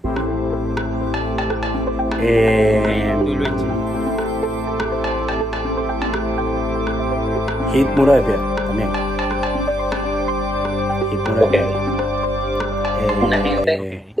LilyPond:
<<
  \new Staff \with { instrumentName = "Synth texture" } { \time 4/4 \key a \minor \tempo 4 = 123 d'''1~ | d'''1~ | d'''1~ | d'''1~ |
d'''1~ | d'''1~ | d'''1 | }
  \new Staff \with { instrumentName = "Analog synth pad" } { \time 4/4 \key a \minor << { <a' e'' c'''>1~ | <a' e'' c'''>1~ | <a' e'' c'''>1~ | <a' e'' c'''>1 |
<c'' d'' d'''>1~ | <c'' d'' d'''>1~ | <c'' d'' d'''>1 | } \\ { g''1~ | g''1~ | g''1~ | g''1 |
g''1~ | g''1 | f''1 | } >> }
  \new Staff \with { instrumentName = "Synth pluck" } { \time 4/4 \key a \minor g'16 r16 a'16 r16 a'16 r16 a''16 r16 c''16 r8 g''16 a'16 r8 c''16 | g''16 r16 g'16 r16 g''16 r4 e''16 g'16 r16 e''16 r16 g'16 r16 | g'16 r16 a'16 r16 a'16 r16 a''16 r16 c''16 r8 g''16 a'16 r8 c''16 | g''16 r16 g'16 r16 g''16 r4 e''16 c''16 r16 g'16 e''16 e''16 r16 |
g'16 r16 c''16 r16 c''16 r16 d'''16 r16 d''16 r8 c'''16 c'''16 r8 d''16 | c'''16 r16 g'16 r16 c'''16 r4 g''16 g'16 r16 g''16 r16 g'16 r16 | g'16 r16 c''16 r16 c''16 r16 d'''16 r16 d''16 r8 c'''16 c'''16 r8 d''16 | }
  \new Staff \with { instrumentName = "Supersaw synth" } { \time 4/4 \key a \minor <a, a c' e' g' c''>1~ | <a, a c' e' g' c''>1 | <a, a c' e' g' c''>1~ | <a, a c' e' g' c''>1 |
<g d' g' c''>1~ | <g d' g' c''>1 | <g d' g' c''>1 | }
  \new Staff \with { instrumentName = "Analog synth bass" } { \clef bass \time 4/4 \key a \minor a,,1~ | a,,1~ | a,,1~ | a,,1 |
g,,1~ | g,,1~ | g,,1 | }
  \new DrumStaff \with { instrumentName = "Drums" } \drummode { \time 4/4 r16 <cgho ss>8. r8 ss8 r16 cb8 cb16 ss16 cb16 cgho8 | r16 <cgho cb ss>8. r8. ss16 r4 ss8 cgho8 | r16 cgho16 ss8 r8. ss16 r16 cb8 cb16 r16 <cb ss>16 cgho8 | r16 <cgho cb>16 ss8 r4 ss4 r16 ss16 cgho8 |
r16 <cgho ss>8. r8 ss8 r16 cb8 cb16 ss16 cb16 cgho8 | r16 <cgho cb ss>8. r8. ss16 r4 ss8 cgho8 | r16 cgho16 ss8 r8. ss16 r16 cb8 cb16 r16 <cb ss>16 cgho8 | }
>>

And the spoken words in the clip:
Eh, tú. Hit Muro de Piedra, también. Hit Muro de Ok. Piedra. Eh, Una gente.